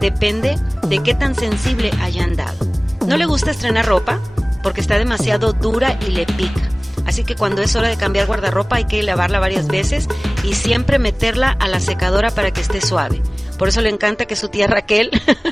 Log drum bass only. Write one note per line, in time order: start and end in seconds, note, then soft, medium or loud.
0.01 0.39 D2 loud
0.43 0.79 F2 medium
0.83 1.08 D3 loud
1.10 1.23 D2 loud
1.24 1.49 D2 medium
1.52 1.64 A#1 medium
1.65 1.90 C2 loud
1.92 2.17 D2 medium
2.19 2.57 F2 loud
2.61 2.97 F2 loud
3.01 3.26 F3 medium
3.29 3.44 F2 loud
3.43 3.67 G2 medium
3.70 3.82 D#2 medium
4.38 4.75 B1 loud
4.79 5.16 D2 medium
5.19 5.44 B2 loud
5.47 5.60 B1 loud
5.61 5.86 B1 loud
5.88 6.03 A1 medium
6.01 6.26 B1 medium
6.28 6.53 C2 loud
6.56 6.93 C2 loud
6.97 7.39 C2 medium
7.38 7.62 C3 loud
7.65 7.78 C2 loud
7.79 8.04 D#2 medium
8.06 8.18 A#1 medium
8.74 9.11 D2 loud
9.15 9.52 F2 medium
9.56 9.80 D3 loud
9.83 9.96 D2 loud
9.97 10.22 D2 loud
10.24 10.36 A#1 medium
10.38 10.62 C2 loud
10.65 10.89 D2 medium
10.92 11.30 F1 loud
11.34 11.70 F1 medium
11.74 11.99 F2 loud
12.01 12.14 G1 medium
12.15 12.40 G#1 medium
12.43 12.54 G1 medium
13.10 13.53 B1 loud
13.52 13.88 D2 medium